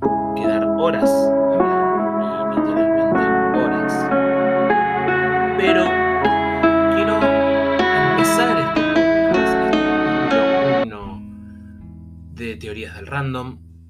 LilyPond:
<<
  \new Staff \with { instrumentName = "Nylon-string guitar" } { \time 4/4 \key cis \minor \tempo 4 = 155 gis'4 e'4. cis'4. | fis'4 e'4. dis'8 e'4 | fis'4 dis'4. cis'4. | gis'4 fis'4. e'8 fis'4 |
gis'4 e'4. cis'4. | fis'4 e'4. dis'8 e'4 | fis'4 dis'4. cis'4. | }
  \new Staff \with { instrumentName = "String section" } { \time 4/4 \key cis \minor << { <gis e'>1~ | <gis e'>1 | <a fis'>1~ | <a fis'>1 |
<gis e'>1~ | <gis e'>1 | <a fis'>1 | } \\ { cis1~ | cis1~ | cis1~ | cis1~ |
cis1~ | cis1 | cis1 | } >> }
  \new Staff \with { instrumentName = "Grand piano" } { \clef bass \time 4/4 \key cis \minor <cis gis e'>1~ | <cis gis e'>1 | <fis a cis'>1~ | <fis a cis'>1 |
<cis gis e'>1~ | <cis gis e'>1 | <fis a cis'>1 | }
>>